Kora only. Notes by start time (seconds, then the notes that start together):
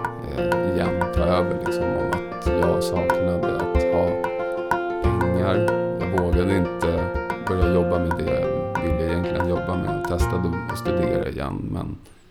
Already playing: A#2 C4 F4 A4 D5
0.37 F3
0.53 A#4
0.85 A#3 C5
1.02 D5
1.17 F3
1.35 A#4
1.67 F3
1.82 A#4
1.99 A#4
2.14 A#3
2.32 D5
2.46 F3 A4
2.64 G4
2.96 C4
3.11 F4
3.43 F4 G4
3.60 A4
3.75 C4
3.92 F4
4.07 A4
4.24 C4
4.39 F4
4.57 F4
4.72 F4
4.90 A4
5.04 A#2 D5
5.22 C5
5.54 F3
5.68 A#4
6.01 A#3 C5
6.32 F3
6.50 A#4
6.65 D5
6.82 F3
6.97 A#4
7.15 A#4
7.30 A#3
7.47 D5
7.62 F3 F4
7.94 F4
8.27 C4
8.44 G4
8.76 C4 D5
9.09 A#4
9.24 F3
9.56 F4
9.73 F4
9.88 F4
10.20 A#2 A#4
10.53 A#4
10.70 D5
10.85 F3
11.03 C5